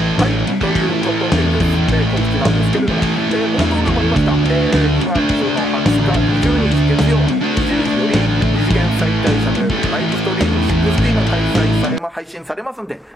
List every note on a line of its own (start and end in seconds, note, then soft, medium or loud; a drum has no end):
0.00 0.10 A1 loud
0.00 0.18 A2 medium
0.00 0.19 E3 medium
0.00 0.20 A3 medium
0.18 0.42 A1 medium
0.18 0.46 A2 medium
0.18 0.47 E3 medium
0.18 0.47 A3 medium
0.18 snare loud
0.18 ride medium
0.47 muted distorted electric guitar stroke soft
0.47 ride medium
0.61 0.90 E3 medium
0.61 0.88 A3 medium
0.61 kick medium
0.75 kick medium
0.75 ride medium
0.89 1.02 E3 medium
0.89 1.04 A3 medium
1.02 1.29 A2 medium
1.02 1.31 E3 medium
1.02 1.32 A3 medium
1.02 ride medium
1.31 1.56 E2 loud
1.31 1.59 A2 medium
1.31 1.47 E3 medium
1.31 1.46 A3 medium
1.31 snare loud
1.31 ride medium
1.46 1.60 E3 medium
1.46 1.62 A3 medium
1.60 1.84 E2 medium
1.60 1.87 A2 medium
1.60 1.75 E3 medium
1.60 1.73 A3 medium
1.60 kick medium
1.60 ride medium
1.74 1.88 E3 medium
1.74 1.90 A3 medium
1.88 2.37 A1 loud
1.88 2.16 A2 medium
1.88 2.04 E3 medium
1.88 2.02 A3 medium
1.88 kick loud
1.88 ride medium
2.03 2.17 E3 medium
2.03 2.19 A3 medium
2.17 2.44 A2 medium
2.17 2.45 E3 medium
2.17 2.47 A3 medium
2.17 ride medium
2.45 2.70 A1 medium
2.45 2.73 A2 medium
2.45 2.74 E3 medium
2.45 2.75 A3 medium
2.45 snare loud
2.45 ride medium
2.73 muted distorted electric guitar stroke soft
2.73 ride medium
2.88 3.17 E3 medium
2.88 3.16 A3 medium
2.88 kick medium
3.02 kick medium
3.02 ride medium
3.16 3.29 E3 medium
3.16 3.31 A3 medium
3.29 3.57 A2 medium
3.29 3.59 E3 medium
3.29 3.60 A3 medium
3.29 ride medium
3.58 3.83 E2 loud
3.58 3.86 A2 medium
3.58 3.73 E3 medium
3.58 3.72 A3 loud
3.58 snare loud
3.58 ride medium
3.72 3.86 E3 medium
3.72 3.89 A3 medium
3.87 4.12 E2 medium
3.87 4.14 A2 medium
3.87 4.01 E3 medium
3.87 4.00 A3 medium
3.87 kick medium
3.87 ride medium
4.00 4.15 E3 medium
4.00 4.16 A3 medium
4.15 4.65 D2 loud
4.15 4.44 D3 medium
4.15 4.31 A3 medium
4.15 4.29 D4 loud
4.15 kick loud
4.15 ride medium
4.29 4.44 A3 medium
4.29 4.45 D4 medium
4.44 4.71 D3 medium
4.44 4.73 A3 medium
4.44 4.74 D4 medium
4.44 ride medium
4.72 4.98 D2 medium
4.72 5.01 D3 medium
4.72 5.01 A3 medium
4.72 5.01 D4 medium
4.72 snare loud
4.72 ride medium
5.01 muted distorted electric guitar stroke soft
5.01 ride medium
5.15 5.44 A3 medium
5.15 5.41 D4 medium
5.15 kick medium
5.29 kick medium
5.29 ride medium
5.43 5.58 A3 medium
5.43 5.58 D4 medium
5.57 5.84 D3 medium
5.57 5.86 A3 medium
5.57 5.86 D4 medium
5.57 ride medium
5.85 6.11 A1 loud
5.85 6.13 D3 medium
5.85 6.02 A3 medium
5.85 5.98 D4 medium
5.85 snare loud
5.85 ride medium
6.00 6.15 A3 medium
6.00 6.15 D4 medium
6.14 6.39 A1 medium
6.14 6.42 D3 medium
6.14 6.30 A3 medium
6.14 6.27 D4 medium
6.14 kick medium
6.14 ride medium
6.29 6.44 A3 medium
6.29 6.44 D4 medium
6.43 6.92 D2 loud
6.43 6.70 D3 medium
6.43 6.60 A3 medium
6.43 6.57 D4 medium
6.43 kick loud
6.43 ride medium
6.58 6.72 A3 medium
6.58 6.72 D4 medium
6.71 6.98 D3 medium
6.71 7.00 A3 medium
6.71 7.00 D4 medium
6.71 ride medium
6.99 7.25 D2 medium
6.99 7.26 D3 medium
6.99 7.27 A3 medium
6.99 7.27 D4 medium
6.99 snare loud
6.99 ride loud
7.27 muted distorted electric guitar stroke soft
7.27 ride medium
7.41 7.73 A3 medium
7.41 7.70 D4 medium
7.57 kick loud
7.57 ride loud
7.71 7.85 A3 medium
7.71 7.86 D4 medium
7.84 8.12 D3 medium
7.84 8.14 A3 medium
7.84 8.14 D4 medium
7.84 ride medium
8.13 8.38 A1 loud
8.13 8.40 D3 medium
8.13 8.29 A3 medium
8.13 8.26 D4 loud
8.13 snare loud
8.13 ride medium
8.27 8.42 A3 soft
8.27 8.42 D4 medium
8.42 8.67 A1 medium
8.42 8.69 D3 medium
8.42 8.57 A3 medium
8.42 8.54 D4 medium
8.42 kick medium
8.42 ride medium
8.55 8.70 A3 medium
8.55 8.68 D4 medium
8.70 9.20 A1 loud
8.70 8.98 A2 medium
8.70 8.86 E3 medium
8.70 8.83 A3 medium
8.70 kick loud
8.70 ride medium
8.84 8.99 E3 medium
8.84 9.00 A3 medium
8.98 9.27 A2 medium
8.98 9.28 E3 medium
8.98 9.29 A3 medium
8.98 ride medium
9.27 9.52 A1 medium
9.27 9.56 A2 medium
9.27 9.56 E3 medium
9.27 9.57 A3 medium
9.27 snare loud
9.27 ride medium
9.55 muted distorted electric guitar stroke soft
9.55 ride medium
9.70 10.00 E3 medium
9.70 9.97 A3 medium
9.70 kick medium
9.83 kick medium
9.83 ride medium
9.98 10.13 E3 medium
9.98 10.13 A3 medium
10.12 10.39 A2 medium
10.12 10.41 E3 medium
10.12 10.42 A3 medium
10.12 ride medium
10.40 10.66 E2 medium
10.40 10.67 A2 medium
10.40 10.57 E3 medium
10.40 10.54 A3 loud
10.40 snare loud
10.40 ride medium
10.55 10.69 E3 medium
10.55 10.69 A3 medium
10.69 10.94 E2 medium
10.69 10.96 A2 medium
10.69 10.85 E3 medium
10.69 10.82 A3 medium
10.69 kick medium
10.69 ride medium
10.83 10.98 E3 medium
10.83 10.98 A3 medium
10.97 11.47 A1 loud
10.97 11.26 A2 medium
10.97 11.14 E3 medium
10.97 11.11 A3 loud
10.97 kick loud
10.97 ride medium
11.12 11.28 E3 medium
11.12 11.28 A3 medium
11.27 11.54 A2 medium
11.27 11.56 E3 medium
11.27 11.56 A3 medium
11.27 ride medium
11.55 11.80 A1 medium
11.55 11.83 A2 medium
11.55 11.83 E3 medium
11.55 11.84 A3 medium
11.55 snare loud
11.55 ride medium
11.84 muted distorted electric guitar stroke soft
11.84 ride medium